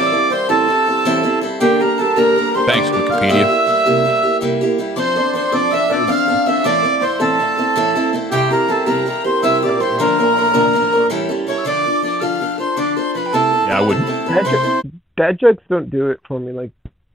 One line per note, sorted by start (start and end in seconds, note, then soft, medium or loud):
0.00 0.12 A2 medium
0.00 0.12 E3 medium
0.00 0.13 G3 medium
0.00 0.12 C4 medium
0.00 0.11 E4 medium
0.00 0.11 A4 loud
0.00 0.55 A#4 medium
0.00 0.31 C5 medium
0.00 0.32 D5 loud
0.00 2.39 D5 medium
0.00 2.04 E5 medium
0.06 0.21 E6 medium
0.12 0.29 G3 soft
0.12 0.30 C4 soft
0.12 0.31 E4 medium
0.12 0.31 A4 medium
0.19 0.31 D6 medium
0.30 0.49 G3 medium
0.30 0.48 C4 medium
0.30 0.48 E4 medium
0.30 0.48 A4 medium
0.30 0.48 C5 loud
0.30 2.55 C5 medium
0.30 0.51 C6 loud
0.49 0.69 A2 medium
0.49 0.70 E3 medium
0.49 0.66 G3 medium
0.49 0.67 C4 medium
0.49 0.68 E4 medium
0.49 0.69 A4 medium
0.49 1.87 A4 medium
0.49 1.39 A4 loud
0.49 1.44 A5 medium
0.68 0.86 G3 medium
0.68 0.87 C4 medium
0.68 0.86 E4 medium
0.68 0.85 A4 medium
0.86 1.04 G3 soft
0.86 1.05 C4 soft
0.86 1.05 E4 soft
0.86 1.05 A4 soft
1.05 1.25 A2 medium
1.05 1.25 E3 loud
1.05 1.25 G3 medium
1.05 1.24 C4 loud
1.05 1.23 E4 medium
1.05 1.22 A4 loud
1.23 1.40 G3 soft
1.23 1.42 C4 medium
1.23 1.42 E4 medium
1.23 1.42 A4 medium
1.41 1.60 G3 medium
1.41 1.60 C4 medium
1.41 1.61 E4 medium
1.41 1.61 A4 medium
1.60 1.81 G2 medium
1.60 1.81 D3 medium
1.60 1.81 G3 medium
1.60 1.80 A#3 loud
1.60 1.80 D4 loud
1.60 1.81 G4 loud
1.60 4.75 G4 medium
1.60 1.79 G4 medium
1.60 1.66 A5 medium
1.65 1.83 G5 medium
1.80 1.97 G3 soft
1.80 1.98 A#3 medium
1.80 1.99 D4 soft
1.80 1.99 G4 medium
1.80 2.00 A#4 medium
1.80 2.05 A#4 medium
1.80 2.00 A#5 medium
1.98 2.17 G3 medium
1.98 2.16 A#3 medium
1.98 2.16 D4 medium
1.98 2.15 G4 medium
1.98 2.18 A4 medium
1.98 2.23 A4 medium
1.98 2.16 A5 medium
2.16 2.37 G2 medium
2.16 2.37 D3 medium
2.16 2.35 G3 medium
2.16 2.36 A#3 medium
2.16 2.37 D4 medium
2.16 2.36 G4 medium
2.16 5.00 A#4 medium
2.16 2.49 A#4 medium
2.16 2.57 A#5 medium
2.36 2.55 G3 medium
2.36 2.55 A#3 medium
2.36 2.55 D4 medium
2.36 2.53 G4 medium
2.51 2.73 G4 medium
2.51 2.55 A#4 medium
2.55 2.72 G3 soft
2.55 2.72 A#3 soft
2.55 2.73 D4 soft
2.55 4.96 C5 medium
2.55 2.70 C5 medium
2.55 2.75 C6 medium
2.69 2.92 G2 medium
2.69 2.73 E5 medium
2.73 2.93 D3 medium
2.73 2.93 G3 medium
2.73 2.93 A#3 medium
2.73 2.92 D4 medium
2.73 2.91 G4 medium
2.73 2.91 D5 loud
2.73 2.93 D5 medium
2.73 2.92 D6 medium
2.92 3.11 G3 soft
2.92 3.11 A#3 medium
2.92 3.11 D4 medium
2.92 3.11 G4 medium
2.92 3.11 D5 medium
2.92 5.16 D5 medium
2.92 3.12 D6 medium
3.10 3.28 G3 medium
3.10 3.29 A#3 medium
3.10 3.30 D4 medium
3.10 3.30 F5 medium
3.10 3.36 F5 medium
3.10 3.30 F6 medium
3.14 3.30 G4 medium
3.29 3.49 C3 medium
3.29 3.49 G3 medium
3.29 3.49 A#3 medium
3.29 3.49 E4 medium
3.29 3.47 G4 medium
3.29 4.37 E5 loud
3.29 5.60 E5 medium
3.29 4.41 E6 medium
3.49 3.66 A#3 soft
3.49 3.67 E4 soft
3.49 3.67 G4 medium
3.67 3.85 G3 medium
3.67 3.85 A#3 medium
3.67 3.85 E4 medium
3.67 3.85 G4 medium
3.86 4.06 C3 medium
3.86 4.03 G3 medium
3.86 4.04 A#3 medium
3.86 4.05 E4 medium
3.86 4.05 G4 medium
4.05 4.23 G3 medium
4.05 4.23 A#3 medium
4.05 4.23 E4 medium
4.05 4.21 G4 medium
4.23 4.41 A#3 soft
4.23 4.41 E4 soft
4.23 4.41 G4 soft
4.41 4.61 C3 medium
4.41 4.61 G3 medium
4.41 4.61 A#3 medium
4.41 4.61 E4 loud
4.41 4.60 G4 medium
4.61 4.78 A#3 medium
4.61 4.78 E4 medium
4.61 4.79 G4 medium
4.78 4.96 G3 medium
4.78 4.97 A#3 medium
4.78 4.97 E4 medium
4.78 4.98 G4 medium
4.96 5.16 F3 medium
4.96 5.17 C4 medium
4.96 5.16 D4 loud
4.96 5.15 A4 medium
4.96 5.33 C5 medium
4.96 5.34 C5 loud
4.96 5.32 C6 medium
4.96 5.00 D6 medium
5.16 5.34 C4 soft
5.16 5.34 D4 soft
5.16 5.34 A4 medium
5.16 5.52 D5 medium
5.34 5.52 F3 medium
5.34 5.52 C4 medium
5.34 5.51 D4 medium
5.34 5.51 A4 medium
5.34 7.01 C5 medium
5.34 5.54 C5 medium
5.34 5.54 C6 medium
5.52 5.70 F3 medium
5.52 5.71 C4 medium
5.52 5.72 D4 medium
5.52 5.72 A4 medium
5.52 5.90 D5 medium
5.52 5.74 D5 loud
5.52 5.58 E6 medium
5.57 5.72 D6 medium
5.71 5.90 F3 medium
5.71 5.90 C4 medium
5.71 5.90 D4 medium
5.71 5.88 A4 medium
5.71 6.14 E5 loud
5.71 5.91 E5 loud
5.71 6.08 E6 medium
5.90 6.07 C4 soft
5.90 6.07 D4 medium
5.90 6.08 A4 soft
5.90 6.64 D5 medium
5.90 6.10 D5 loud
6.07 6.27 F3 medium
6.07 6.28 C4 medium
6.07 6.28 D4 medium
6.07 6.26 A4 medium
6.07 6.53 F5 medium
6.07 6.48 F5 loud
6.07 6.48 F6 medium
6.28 6.46 C4 soft
6.28 6.47 D4 medium
6.28 6.46 A4 medium
6.46 6.64 F3 medium
6.46 6.65 C4 medium
6.46 6.65 D4 medium
6.46 6.65 A4 medium
6.46 8.76 E5 medium
6.46 6.66 E5 medium
6.46 6.67 E6 medium
6.64 6.84 A2 loud
6.64 6.84 E3 medium
6.64 6.84 A3 medium
6.64 6.84 C4 medium
6.64 6.83 E4 medium
6.64 6.82 A4 medium
6.64 9.10 D5 medium
6.64 7.04 D5 loud
6.64 7.02 D6 medium
6.83 7.00 A3 medium
6.83 7.01 C4 soft
6.83 7.02 E4 medium
6.83 7.02 A4 medium
7.01 7.20 A3 medium
7.01 7.19 C4 medium
7.01 7.19 E4 medium
7.01 7.19 A4 medium
7.01 9.24 C5 medium
7.01 7.21 C5 loud
7.01 7.23 C6 medium
7.20 7.40 A2 medium
7.20 7.40 E3 medium
7.20 7.38 A3 medium
7.20 7.39 C4 medium
7.20 7.40 E4 medium
7.20 7.40 A4 medium
7.20 7.95 A4 medium
7.20 8.10 A4 loud
7.20 8.14 A5 medium
7.39 7.58 A3 medium
7.39 7.58 C4 medium
7.39 7.57 E4 medium
7.39 7.56 A4 medium
7.57 7.75 A3 soft
7.57 7.76 C4 medium
7.57 7.76 E4 soft
7.57 7.76 A4 medium
7.76 7.95 A2 medium
7.76 7.96 E3 medium
7.76 7.96 A3 medium
7.76 7.96 C4 medium
7.76 7.95 E4 loud
7.76 7.94 A4 loud
7.95 8.12 A3 medium
7.95 8.13 C4 medium
7.95 8.14 E4 medium
7.95 8.57 A4 medium
7.95 8.14 A4 medium
8.13 8.31 A3 medium
8.13 8.31 C4 medium
8.13 8.31 E4 medium
8.13 8.33 A4 medium
8.31 8.51 C3 medium
8.31 8.51 G3 medium
8.31 8.52 C4 medium
8.31 8.50 E4 loud
8.31 8.52 G4 loud
8.31 11.45 G4 medium
8.31 8.49 G4 medium
8.31 8.50 G5 medium
8.51 8.68 C4 soft
8.51 8.70 E4 medium
8.51 8.69 G4 medium
8.51 8.74 A#4 medium
8.51 8.70 A#4 medium
8.51 8.71 A#5 medium
8.68 8.86 G3 medium
8.68 8.86 C4 medium
8.68 8.86 E4 medium
8.68 8.85 G4 medium
8.68 8.93 A4 medium
8.68 8.88 A4 loud
8.68 8.88 A5 medium
8.86 9.07 C3 medium
8.86 9.05 G3 medium
8.86 9.05 C4 medium
8.86 9.06 E4 medium
8.86 9.06 G4 medium
8.86 9.98 A#4 medium
8.86 9.23 A#4 medium
8.86 9.06 A#5 medium
9.06 9.24 G3 medium
9.06 9.25 C4 medium
9.06 9.24 E4 medium
9.06 9.23 G4 medium
9.06 9.26 A#5 medium
9.24 9.42 C4 soft
9.24 9.43 E4 soft
9.24 9.43 G4 medium
9.24 9.80 C5 medium
9.24 9.44 C5 medium
9.24 9.43 C6 medium
9.42 9.62 C3 medium
9.42 9.63 G3 medium
9.42 9.63 C4 medium
9.42 9.63 E4 medium
9.42 9.61 G4 loud
9.42 11.73 E5 medium
9.42 9.64 E5 loud
9.42 9.65 E6 medium
9.62 9.80 C4 medium
9.62 9.81 E4 medium
9.62 9.81 G4 medium
9.62 9.81 D5 medium
9.62 9.83 D6 medium
9.80 9.99 G3 medium
9.80 9.99 C4 medium
9.80 10.00 E4 medium
9.80 10.00 G4 medium
9.80 12.44 C5 medium
9.80 10.00 C5 medium
9.80 9.99 C6 medium
9.98 10.18 A#2 medium
9.98 10.19 D3 medium
9.98 10.19 F3 loud
9.98 10.19 A#3 loud
9.98 10.19 D4 medium
9.98 12.81 A#4 medium
9.98 11.07 A#4 loud
9.98 10.17 A#4 medium
9.98 11.07 A#5 medium
10.19 10.35 F3 soft
10.19 10.36 A#3 medium
10.19 10.37 D4 medium
10.19 10.37 A#4 medium
10.37 10.53 F3 medium
10.37 10.53 A#3 medium
10.37 10.53 D4 medium
10.37 10.53 A#4 medium
10.54 10.75 A#2 medium
10.54 10.74 D3 medium
10.54 10.72 F3 medium
10.54 10.73 A#3 medium
10.54 10.74 D4 medium
10.54 10.74 A#4 medium
10.73 10.92 F3 medium
10.73 10.92 A#3 medium
10.73 10.92 D4 medium
10.73 10.91 A#4 medium
10.92 11.10 F3 soft
10.92 11.10 A#3 soft
10.92 11.11 D4 medium
10.92 11.10 A#4 medium
11.10 11.29 A2 medium
11.10 11.30 E3 medium
11.10 11.30 G3 loud
11.10 11.29 C#4 medium
11.10 11.28 E4 loud
11.10 11.27 A4 medium
11.29 11.45 G3 medium
11.29 11.46 C#4 medium
11.29 11.47 E4 medium
11.29 11.47 A4 medium
11.47 11.65 G3 medium
11.47 11.65 C#4 medium
11.47 11.66 E4 medium
11.47 11.66 A4 medium
11.47 11.65 C#5 medium
11.47 11.60 C#6 medium
11.58 11.65 E6 medium
11.65 11.85 D3 medium
11.65 11.85 F3 medium
11.65 11.85 D4 medium
11.65 11.85 F4 loud
11.65 11.84 A4 medium
11.65 12.03 D5 loud
11.65 11.71 E6 medium
11.70 12.03 D6 medium
11.85 12.02 D4 soft
11.85 12.03 F4 soft
11.85 12.03 A4 medium
12.02 12.21 F3 soft
12.02 12.21 D4 medium
12.02 12.21 F4 medium
12.02 12.20 A4 medium
12.02 12.22 D5 medium
12.02 12.22 D6 medium
12.20 12.42 D3 medium
12.20 12.39 F3 medium
12.20 12.40 D4 medium
12.20 12.41 F4 medium
12.20 12.41 A4 medium
12.20 12.57 F5 medium
12.20 12.59 F6 medium
12.40 12.59 F3 medium
12.40 12.59 D4 medium
12.40 12.58 F4 soft
12.40 12.57 A4 medium
12.58 12.76 D4 soft
12.58 12.77 F4 soft
12.58 12.77 A4 medium
12.58 12.78 C5 medium
12.58 12.78 C6 medium
12.77 12.96 D3 medium
12.77 12.97 F3 medium
12.77 12.97 D4 medium
12.77 12.96 F4 medium
12.77 12.95 A4 medium
12.77 12.96 D5 medium
12.77 12.95 D6 medium
12.96 13.15 D4 medium
12.96 13.15 F4 medium
12.96 13.15 A4 medium
12.96 13.16 C5 medium
12.96 13.13 C6 medium
13.15 13.33 F3 soft
13.15 13.34 D4 soft
13.15 13.34 F4 medium
13.15 13.34 A4 medium
13.15 13.33 B4 medium
13.15 13.28 B5 medium
13.26 13.35 G5 soft
13.33 13.52 C3 medium
13.33 13.53 A3 medium
13.33 13.53 C4 medium
13.33 13.53 E4 medium
13.33 13.72 A4 loud
13.33 13.51 A4 medium
13.33 13.73 A5 medium
13.53 13.70 C4 soft
13.53 13.70 E4 soft
13.53 13.71 A4 medium
13.70 13.88 A3 medium
13.70 13.89 C4 medium
13.70 13.88 E4 medium
13.70 13.88 A4 medium
13.70 13.90 B4 medium
13.70 13.89 B5 medium
13.89 14.09 C3 medium
13.89 14.05 A3 medium
13.89 14.06 C4 medium
13.89 14.07 E4 medium
13.89 14.08 A4 medium
13.89 14.28 A4 medium
13.89 14.01 A5 medium
14.02 14.11 B5 soft
14.07 14.25 A3 medium
14.07 14.26 C4 medium
14.07 14.26 E4 medium
14.07 14.25 A4 medium
14.07 14.43 A5 medium
14.26 14.45 C4 soft
14.26 14.45 E4 soft
14.26 14.44 A4 medium
14.26 14.46 B4 medium
14.44 14.64 C3 medium
14.44 14.64 A3 medium
14.44 14.64 C4 medium
14.44 14.63 E4 medium
14.44 14.62 A4 medium
14.44 14.82 C5 loud
14.44 14.79 C6 medium
14.63 14.81 C4 medium
14.63 14.82 E4 medium
14.63 14.82 A4 medium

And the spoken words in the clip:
Thanks, Wikipedia. I, I don't know if I want to laugh or not. Yeah, I wouldn't. Dad, jo- dad jokes don't do it for me like